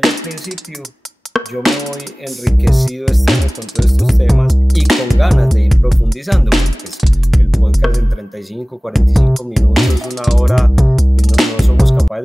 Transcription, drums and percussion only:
0.03 finger snap, snare, closed hi-hat
0.11 closed hi-hat
0.17 closed hi-hat
0.24 closed hi-hat
0.31 closed hi-hat
0.38 closed hi-hat
0.44 closed hi-hat
0.51 closed hi-hat
0.58 closed hi-hat
0.65 closed hi-hat
0.75 closed hi-hat
0.85 closed hi-hat
1.05 closed hi-hat
1.25 closed hi-hat
1.36 cross-stick
1.46 closed hi-hat
1.65 finger snap, cross-stick, snare, closed hi-hat
1.73 closed hi-hat
1.80 closed hi-hat
1.86 closed hi-hat
1.93 closed hi-hat
2.00 closed hi-hat
2.07 closed hi-hat
2.27 open hi-hat
2.47 kick, closed hi-hat
2.67 kick, closed hi-hat
2.88 closed hi-hat
3.08 kick, closed hi-hat
3.28 finger snap, snare, closed hi-hat
3.35 closed hi-hat
3.42 closed hi-hat
3.48 closed hi-hat
3.55 closed hi-hat
3.62 closed hi-hat
3.69 closed hi-hat
3.75 kick, closed hi-hat
3.82 closed hi-hat
3.89 closed hi-hat
3.99 closed hi-hat
4.09 kick, closed hi-hat
4.29 kick, closed hi-hat
4.50 closed hi-hat
4.70 closed hi-hat
4.75 closed hi-hat
4.80 closed hi-hat
4.85 closed hi-hat
4.90 finger snap, snare, closed hi-hat
5.10 kick, closed hi-hat
5.31 kick, closed hi-hat
5.51 closed hi-hat
5.71 kick, closed hi-hat
5.92 kick, closed hi-hat
6.12 closed hi-hat
6.32 kick, closed hi-hat
6.52 finger snap, snare, closed hi-hat
6.59 closed hi-hat
6.66 closed hi-hat
6.73 closed hi-hat
6.79 closed hi-hat
6.86 closed hi-hat
6.93 closed hi-hat
7.00 kick, closed hi-hat
7.07 closed hi-hat
7.13 closed hi-hat
7.23 closed hi-hat
7.33 kick, closed hi-hat
7.54 kick, closed hi-hat
7.74 closed hi-hat
7.84 cross-stick
7.94 closed hi-hat
8.96 kick, closed hi-hat
9.16 kick, closed hi-hat
9.36 closed hi-hat
9.56 kick, closed hi-hat
9.76 finger snap, snare, closed hi-hat
9.84 closed hi-hat
9.90 closed hi-hat
9.97 closed hi-hat
10.04 closed hi-hat
10.11 closed hi-hat
10.17 closed hi-hat
10.24 kick, closed hi-hat
10.31 closed hi-hat
10.38 closed hi-hat
10.48 closed hi-hat
10.58 kick, closed hi-hat
10.78 kick, closed hi-hat
10.98 closed hi-hat
11.19 closed hi-hat
11.24 closed hi-hat
11.29 closed hi-hat
11.34 closed hi-hat
11.38 finger snap, snare, closed hi-hat
11.59 kick, closed hi-hat
11.80 kick, closed hi-hat
12.00 closed hi-hat

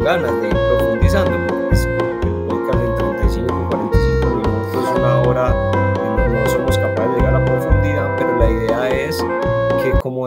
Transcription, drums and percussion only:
0.28 davul high
0.51 davul high
0.65 davul high
0.79 davul high
1.02 davul low
1.26 davul high
1.49 davul high
1.72 davul low
2.00 davul high
2.12 davul high
2.22 davul high
2.50 davul high
2.73 davul high
2.87 davul high
3.00 davul high
3.23 davul low
3.49 davul high
3.72 davul high
3.94 davul low
4.22 davul high
4.34 davul high
4.44 davul high
4.74 davul high
4.96 davul high
5.11 davul high
5.24 davul high
5.48 davul low
5.73 davul high
5.95 davul high
6.17 davul low
6.46 davul high
6.57 davul high
6.68 davul high
6.97 davul high
7.20 davul high, davul low
7.47 davul high
7.58 davul high
7.70 davul low
7.84 davul high
8.18 davul high
8.29 davul high
8.40 davul low
8.69 davul high
8.80 davul high
8.91 davul high
9.19 davul high
9.42 davul high
9.57 davul high
9.70 davul high
9.93 davul low

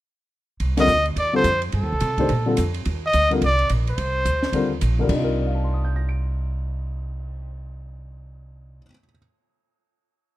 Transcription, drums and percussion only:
0.60 ride
0.77 snare, ride
0.88 hi-hat pedal
1.06 ride
1.17 ride
1.44 hi-hat pedal, ride
1.62 ride
1.72 ride
2.00 hi-hat pedal, ride
2.18 kick, ride
2.29 ride
2.57 hi-hat pedal, ride
2.74 ride
2.85 ride
3.13 hi-hat pedal, ride
3.31 ride
3.42 ride
3.59 ride
3.69 hi-hat pedal, ride
3.87 ride
3.98 ride
4.25 hi-hat pedal, ride
4.43 snare
4.53 ride
4.81 hi-hat pedal, ride
5.09 kick, crash
5.27 cymbal swell

